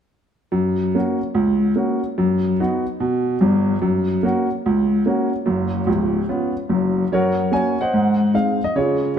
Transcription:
upright piano
0.52 F#2
0.95 A#3 C#4 F#4
1.34 C#2
1.76 A#3 C#4 F#4
2.18 F#2
2.60 B3 D#4 F#4
3.00 B2
3.41 G1 G2
3.82 F#2
4.23 A#3 C#4 F#4
4.66 C#2
5.06 A#3 C#4 F#4
5.46 F#1 F#2
5.87 C#1 C#2
6.29 B3 C#4 F4
6.69 F#1 F#2
7.12 F#2 F#4 A#4 C#5
7.51 A#3 C#4 F#4 C#5 G#5
7.81 C5 D#5 F#5
7.94 G#2
8.34 G#3 C4 D#4 F5
8.64 D#5
8.76 C#3 F4 G#4 C#5

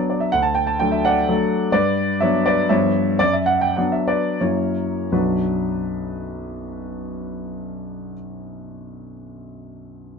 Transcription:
grand piano
Already playing: F#3 B3 D4
0.10 D5
0.20 E5
0.32 D2 F#5
0.43 A5
0.55 G5
0.67 A5
0.80 F#3 A3 D4 G5
0.92 E5
1.05 D5 F#5
1.28 F#3 A3 D4
1.72 G2 B4 D5
2.20 F#3 B3 D4 C#5 E5
2.46 B4 D5
2.69 G2 F3 B3 D4 C#5 E5
3.19 F#2 D5
3.33 E5
3.46 F#5
3.61 G5
3.77 F#3 B3 D4 F#5
3.92 E5
4.08 B4 D5
4.40 F#2 F#3 A#3 E4 A#4 C#5
5.12 B1 F#2 F#3 B3 D4 F#4 B4

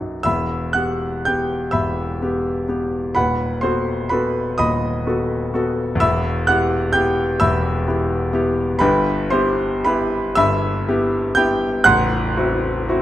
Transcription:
grand piano
Already playing: B1 D#4 F#5
0.00 F#2
0.23 E1 E2 E5 B5 E6
0.73 B3 G4 F#5 F#6
1.25 B3 G4 G5 G6
1.71 E1 E2 E5 B5 E6
2.22 B3 G4
2.69 B3 G4
3.15 D#1 D#2 B4 F#5 B5
3.61 B3 F#4 A4 C5 C6
4.09 B3 F#4 A4 B4 B5
4.58 D#1 D#2 D#5 B5 D#6
5.07 B3 F#4 A4
5.54 B3 F#4 A4
5.95 E2
6.00 E1 E5 B5 E6
6.47 B3 E4 G4 F#5 F#6
6.93 B3 E4 G4 G5 G6
7.40 E1 E2 E5 B5 E6
7.88 B3 E4 G4
8.33 B3 E4 G4
8.79 G1 G2 B4 G5 B5
9.30 B3 E4 G4 C5 C6
9.85 B3 E4 G4 B4 B5
10.35 G1 G2 E5 B5 E6
10.88 B3 E4 G4
11.35 B3 E4 G4 G5 G6
11.84 A0 A1 F#5 C6 F#6
12.37 C4 E4 F#4
12.89 C4 E4 F#4

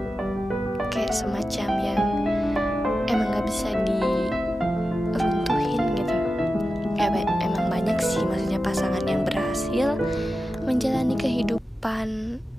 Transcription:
grand piano
Already playing: G3 B3 G4 B4 E5
0.06 B3
0.19 G3 D5
0.36 G4
0.50 B3 B4
0.65 G4
0.80 B3 D5
0.95 G4 E5
1.09 A3 F#5
1.24 C4
1.39 E4
1.54 C4
1.68 E4 G5
1.83 C4
1.97 G#3 G#5
2.13 D4
2.26 E4 E5
2.43 D4
2.56 E4 D5
2.71 D4
2.85 A3 C5
3.00 C4
3.14 E4 F#5
3.29 C4
3.44 E4
3.59 C4
3.73 A3 E5
3.88 E4
4.02 C4 C5
4.18 E4
4.32 C4 E5
4.48 E4
4.61 F3 F5
4.76 A3
4.91 F4
5.07 A3
5.20 F4 G5
5.36 A3
5.50 D3 A5
5.65 B3
5.79 F4 F5
5.94 B3
6.08 F4 E5
6.25 B3
6.39 E3 E5
6.54 G#3
6.70 E4
6.85 G#3
6.99 E4 G#5
7.15 G#3
7.27 F3 A5
7.44 A3
7.58 C4 F5
7.74 A3
7.88 C4 E5
8.02 A3 B4
8.16 E3 C5
8.32 G3
8.48 C4
8.63 G3
8.77 C4 D5
8.93 G3
9.07 D3 E5
9.22 A3
9.37 F4 D5
9.54 A3
9.68 F4
9.84 A3
9.99 E3 B4
10.16 A3
10.32 E4
10.47 A3
10.62 E4
10.78 A3
10.94 E3
11.09 G#3
11.24 E4
11.39 G#3
11.54 E4

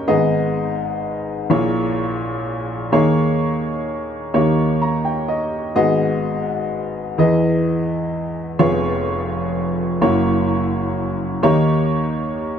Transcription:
upright piano
Already playing: D#2 D#3 C#4 G4 A#4 C#5 D#5 G5
0.08 G#1 G#2 B3 D#4 G#4 D#5
1.50 A#1 A#2 A#3 E4 G#4 C#5
2.92 D#2 D#3 A#3 D#4 G#4 C#5
4.34 D#2 D#3 A#3 D#4 G4 C#5
4.82 A#5
5.05 G5
5.28 D#5
5.75 G#1 G#2 B3 F#4 G#4 D#5
7.18 E2 E3 B3 E4 G#4 D#5
8.59 F1 F2 B3 F4 G#4 C#5
10.01 F#1 F#2 A#3 E4 F#4 C#5
11.42 D#2 D#3 A#3 D#4 G4 C#5

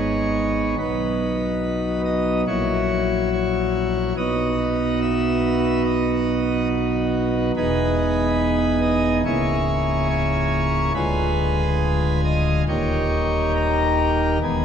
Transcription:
pipe organ
Already playing: G#1 G#2 G#3 B3 D#4 C#5
0.79 B1 B2 F#3 B3 D#4 B4
2.05 D#5
2.47 A#1 A#2 F#3 E4 F#4 C#5
3.33 C#5
4.17 B1 B2 B3 D#4 F#4 D#5
5.01 E5
5.85 D#5
7.56 E1 E2 B3 D#4 G#4 B4
8.82 D#5
9.25 C#1 C#2 A#3 E4 G#4 C#5
10.09 C#5
10.94 D1 D2 G#3 F4 G#4 B4
12.25 D#5
12.68 D#1 D#2 A#3 D#4 G4 C#5
13.55 A#4
14.42 E1 E2 G#3 B3 G#4

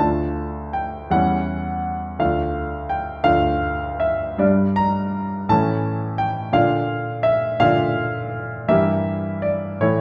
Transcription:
grand piano
0.00 D2 A3 D4 F4 A5
0.73 G5
1.10 E2 G3 C#4 E4 F#5
2.19 D2 A3 D4 F4 F5
2.89 G5
3.24 D2 A3 D4 F4 F5
4.00 E5
4.38 G2 G3 D4 D5
4.76 A#5
5.49 A2 E3 A3 C#4 A5
6.18 G5
6.53 A#2 D3 D4 F4 F5
7.23 E5
7.60 A#2 D3 D4 F4 F5
8.68 G2 E3 A#3 G4 E5
9.42 D5
9.81 A2 E3 A3 E4 C#5

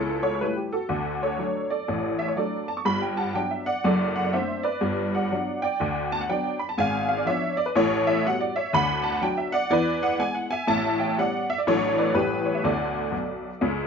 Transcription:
honky-tonk piano
Already playing: C#2 C#3 E4 A4
0.23 A4 C#5
0.41 G3 A3 E4 B4
0.56 G4
0.73 F#4 A4
0.89 D2 D3
1.23 A4 C#5
1.38 F#3 A3 D4
1.70 A4 D5
1.88 A1 A2
2.19 E5
2.28 C#5
2.36 F#3 A3 D4 A4 D5
2.68 A5
2.77 C#6
2.85 G1 G2 B5
3.02 G5
3.17 F#5 A5
3.34 F#3 B3 D4 G5
3.51 E5
3.66 D5 F#5
3.84 F#1 F#2 A4 D5
4.16 F#5
4.25 D5
4.32 A3 C4 D4 C5 E5
4.63 B4 D5
4.81 G1 G2
5.15 D5 F#5
5.31 F#3 B3 D4
5.62 D5 G5
5.80 D2 D3
6.12 A5
6.21 F#5
6.29 F#3 B3 D4 D5 G5
6.59 B5
6.69 A5
6.78 G#1 G#2 F5 G#5
7.09 F5
7.17 D5
7.26 F3 B3 D4 C#5 E5
7.57 D5
7.66 B4
7.76 A1 A2 A4 C#5
8.07 C#5 E5
8.26 G3 B3 F#4 F#5
8.41 D5
8.56 C#5 E5
8.73 D2 D3 F#5 B5
9.03 A5
9.12 F#5
9.21 F#3 D4 F#4 G5
9.37 E5
9.52 D5 F#5
9.70 E2 E3 B4 D5
10.03 D5 F#5
10.19 G#3 B3 E4 G#5
10.35 F#5
10.51 E5 G#5
10.67 A1 A2 E5 A5
11.00 E5 G5
11.18 G3 B3 C#4 D5 F#5
11.50 E5
11.58 D5
11.67 A1 A2 F#3 A3 D4 A4 C#5
11.98 B4 D5
12.14 A1 A2 G3 A3 E4 G4 B4
12.45 C#5
12.55 E5
12.64 D2 D3 A4 D5
13.12 B1 B2
13.61 C#2 C#3

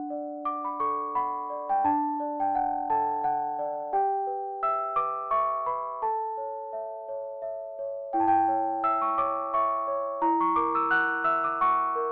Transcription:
celesta
Already playing: D4 F#5
0.10 D5
0.45 F#5 D6
0.65 B5
0.80 A4 C#6
1.15 F#5 B5
1.50 D5
1.69 G5
1.84 D4 A5
2.20 D5
2.40 G5
2.55 F#5
2.90 A4 A5
3.24 F#5
3.59 D5
3.93 G4 G5
4.27 B4
4.63 E5 E6
4.96 B4 D6
5.31 E5 C#6
5.66 B4 B5
6.02 A4 A5
6.37 C#5
6.73 E5
7.08 C#5
7.42 E5
7.79 C#5
8.13 E4 G5
8.20 A5
8.28 G5
8.48 C#5
8.83 E5 E6
9.02 C#6
9.18 C#5 D6
9.54 E5 C#6
9.88 C#5
10.22 E4 A#5
10.41 C#6
10.56 A#4 D6
10.75 E6
10.91 F#5 F#6
11.24 E5 E6
11.44 D6
11.61 F#5 C#6
11.96 A#4

